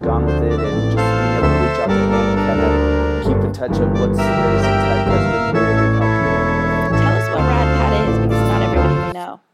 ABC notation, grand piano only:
X:1
M:4/4
L:1/16
Q:1/4=131
K:Dm
V:1 name="Grand piano" clef=bass
[D,,D,F,CDA]6 [A,,,A,,F,CDA]6 [D,,D,F,CDA]2 z2 | [G,,,G,,G,B,DG]6 [D,,D,G,B,DB]6 [G,,,G,,G,B,DA]2 z2 | [G,,,G,,E,G,B,G]6 [G,,,G,,E,G,B,G]6 [G,,,G,,E,G,B,G]2 z/2 ^F,,,/2 G,,,/2 ^G,,,/2 | [A,,,A,,E,A,^CA]6 [E,,,E,,E,A,CA]6 [A,,,A,,E,A,CA]2 z2 |
[D,,D,A,CF]6 [A,,,A,,D,A,CF]6 [D,,D,A,CF]2 z/2 E,,/2 F,,/2 z/2 |]